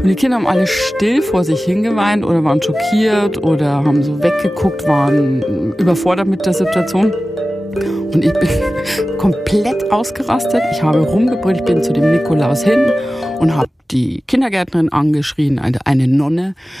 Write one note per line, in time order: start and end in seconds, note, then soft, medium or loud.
0.00 5.87 A3 medium
0.00 5.87 F4 medium
0.00 1.97 D5 medium
0.06 0.19 D4 medium
0.44 0.51 D5 medium
0.54 0.67 C5 medium
0.54 0.63 D5 medium
0.69 0.78 A4 medium
0.78 0.88 C5 medium
0.93 0.99 C5 medium
1.18 1.27 G4 medium
1.28 1.35 A4 medium
1.52 1.65 C5 medium
1.91 1.99 D4 medium
2.01 2.14 D4 medium
2.01 5.87 C5 medium
2.49 2.62 C5 medium
2.64 2.73 A4 medium
2.74 2.94 F5 medium
3.13 3.22 G4 medium
3.23 3.30 A4 medium
3.47 3.60 C5 medium
3.86 3.94 D4 medium
3.96 4.09 D4 medium
4.20 4.40 D5 medium
4.44 4.57 C5 medium
4.59 4.68 A4 medium
4.83 5.18 D5 medium
5.08 5.17 G4 medium
5.18 5.25 A4 medium
5.42 5.55 C5 medium
5.81 5.90 D4 medium
5.91 9.77 G3 medium
5.91 7.84 E4 medium
5.91 6.05 E4 medium
5.91 13.65 D5 medium
6.40 6.53 D5 medium
6.54 6.64 A#4 medium
6.64 6.84 E5 medium
7.03 7.12 A4 medium
7.13 7.21 A#4 medium
7.37 7.50 D5 medium
7.76 7.85 G4 medium
7.86 9.79 D4 medium
7.86 8.00 E4 medium
8.25 8.31 D5 medium
8.35 8.44 D5 medium
8.35 8.48 D5 medium
8.50 8.59 A#4 medium
8.59 8.68 C5 medium
8.74 8.80 C5 medium
8.98 9.07 A4 medium
9.08 9.16 A#4 medium
9.33 9.45 D5 medium
9.71 9.80 G4 medium
9.81 13.65 A#3 medium
9.81 13.65 G4 medium
9.81 9.95 G4 medium
10.30 10.43 F5 medium
10.45 10.54 D5 medium
10.54 10.74 F5 medium
10.93 11.02 C5 medium
11.03 11.11 D5 medium
11.28 11.41 F5 medium
11.66 11.75 A#4 medium
11.76 11.90 G4 medium
12.01 12.20 D5 medium
12.25 12.38 F5 medium
12.40 12.49 D5 medium
12.64 12.98 D5 medium
12.88 12.97 C5 medium
12.98 13.06 D5 medium
13.23 13.36 F5 medium
13.62 13.65 A#4 medium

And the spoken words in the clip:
Und die Kinder haben alle still vor sich hingeweint oder waren schockiert oder haben so weggeguckt, waren überfordert mit der Situation. Und ich bin komplett ausgerastet. Ich habe rumgebrüllt, ich bin zu dem Nikolaus hin und habe die Kindergärtnerin angeschrien, eine, eine Nonne.